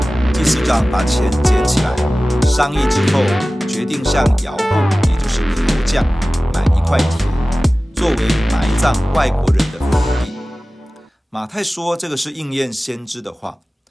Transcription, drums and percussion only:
0.02 closed hi-hat
0.35 closed hi-hat
0.47 snare, closed hi-hat
0.67 closed hi-hat
0.69 closed hi-hat
0.73 closed hi-hat
0.75 closed hi-hat
0.77 kick, closed hi-hat
0.99 snare, closed hi-hat
1.12 closed hi-hat
1.32 closed hi-hat
1.45 kick
1.65 closed hi-hat
1.77 snare, closed hi-hat
1.98 snare, closed hi-hat
2.30 closed hi-hat
2.42 kick, closed hi-hat
2.63 closed hi-hat
2.95 closed hi-hat
3.08 snare, closed hi-hat
3.28 closed hi-hat
3.40 snare
3.61 snare, closed hi-hat
3.73 closed hi-hat
3.93 snare, closed hi-hat
4.26 kick, closed hi-hat
4.38 closed hi-hat
4.59 closed hi-hat
4.91 snare, closed hi-hat
5.03 kick, closed hi-hat
5.24 closed hi-hat
5.57 closed hi-hat
5.69 snare, closed hi-hat
5.89 closed hi-hat
6.01 kick
6.22 snare, closed hi-hat
6.34 closed hi-hat
6.54 closed hi-hat
6.66 kick
6.87 closed hi-hat
6.99 snare, closed hi-hat
7.20 snare, closed hi-hat
7.52 closed hi-hat
7.64 kick, closed hi-hat
7.97 closed hi-hat
8.18 closed hi-hat
8.30 snare, closed hi-hat
8.50 closed hi-hat
8.62 snare
8.69 snare
8.73 snare
8.82 snare, closed hi-hat
8.94 closed hi-hat
9.15 snare, closed hi-hat
9.47 kick, closed hi-hat
9.60 snare, closed hi-hat
9.92 kick, crash

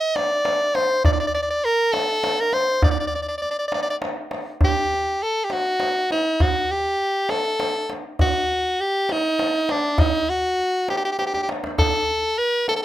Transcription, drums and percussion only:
0.16 tombak tek
0.45 tombak tek
0.75 tombak tek
1.05 tombak dum
1.94 tombak tek
2.24 tombak tek
2.53 tombak tek
2.82 tombak dum
3.12 tombak ka
3.42 tombak ka
3.72 tombak tek
4.02 tombak tek
4.31 tombak tek
4.61 tombak dum
4.91 tombak ka
5.50 tombak tek
5.80 tombak tek
6.11 tombak tek
6.40 tombak dum
6.70 tombak ka
7.29 tombak tek
7.60 tombak tek
7.90 tombak tek
8.19 tombak dum
8.50 tombak ka
9.09 tombak tek
9.39 tombak tek
9.69 tombak tek
9.98 tombak dum
10.59 tombak ka
10.88 tombak tek
11.19 tombak tek
11.34 tombak ka
11.49 tombak tek
11.64 tombak ka
11.78 tombak dum
12.09 tombak ka
12.68 tombak tek

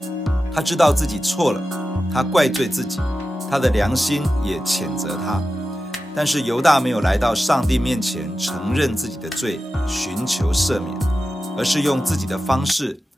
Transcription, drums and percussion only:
0.03 shaker
0.26 kick
0.87 kick, shaker
1.29 shaker
1.72 shaker
1.95 mid tom
2.56 finger snap, shaker
2.98 kick
3.40 shaker
3.64 kick
3.83 mid tom
4.25 kick, shaker
4.67 shaker
5.09 shaker
5.33 mid tom
5.94 finger snap, shaker
6.79 shaker
7.02 kick
7.63 kick, shaker
8.05 shaker
8.48 shaker
8.71 mid tom
9.32 finger snap, shaker
9.74 kick
10.17 shaker
10.40 kick
10.59 mid tom
11.01 kick, shaker
11.43 shaker
11.85 shaker
12.09 mid tom
12.27 shaker
12.51 mid tom
12.70 finger snap, shaker

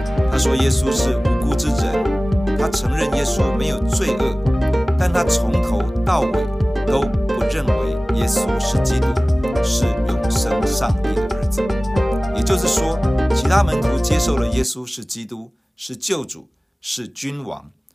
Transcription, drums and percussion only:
0.06 shaker
0.18 kick, low conga
0.45 high conga
0.59 cross-stick
0.71 kick
0.87 high conga
0.98 low conga
1.25 kick, low conga
1.40 high conga
1.52 cross-stick
1.68 high conga
1.78 kick, cross-stick
1.92 high conga
2.05 cross-stick
2.32 kick, low conga
2.59 high conga
2.74 cross-stick
2.85 kick
3.01 high conga
3.12 cross-stick, low conga
3.39 kick, low conga
3.55 high conga
3.82 high conga
3.93 kick, cross-stick
4.07 high conga
4.20 cross-stick
4.46 kick, low conga
4.73 high conga
4.88 cross-stick
5.00 kick
5.15 high conga
5.27 low conga
5.53 kick, low conga
5.69 high conga
5.80 cross-stick
5.96 high conga
6.07 kick, cross-stick
6.21 high conga
6.34 cross-stick
6.61 kick, low conga
6.87 high conga
7.02 cross-stick, high conga
7.14 kick
7.30 high conga
7.41 cross-stick, low conga
7.68 kick, low conga
7.83 high conga
8.09 cross-stick, high conga
8.21 kick, cross-stick
8.35 high conga
8.75 kick, low conga, shaker
9.02 high conga, shaker
9.16 cross-stick, shaker
9.28 kick, shaker
9.44 high conga
9.55 low conga, shaker
9.70 shaker
9.82 kick, low conga, shaker
9.97 high conga
10.09 cross-stick, shaker
10.24 high conga, shaker
10.36 kick, cross-stick, shaker
10.50 high conga
10.62 cross-stick, shaker
10.77 shaker
10.89 kick, low conga, shaker
11.16 high conga, shaker
11.30 cross-stick, shaker
11.43 kick, shaker
11.58 high conga
11.70 cross-stick, low conga, shaker
11.84 shaker
11.96 kick, low conga, shaker
12.12 high conga
12.23 shaker
12.38 high conga, shaker
12.50 kick, cross-stick, shaker
12.64 high conga
12.77 cross-stick, shaker
12.91 shaker
13.03 kick, low conga, shaker
13.30 high conga, shaker
13.44 cross-stick, shaker
13.57 kick, shaker
13.73 high conga
13.84 low conga, shaker
13.98 shaker
14.10 kick, low conga, shaker
14.26 high conga
14.37 cross-stick, shaker
14.52 high conga, shaker

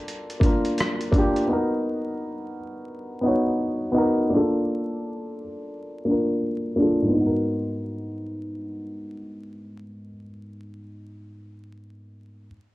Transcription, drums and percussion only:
0.08 closed hi-hat
0.30 closed hi-hat
0.41 kick, closed hi-hat
0.65 closed hi-hat
0.78 cross-stick, closed hi-hat
1.01 closed hi-hat
1.13 kick, closed hi-hat
1.36 closed hi-hat

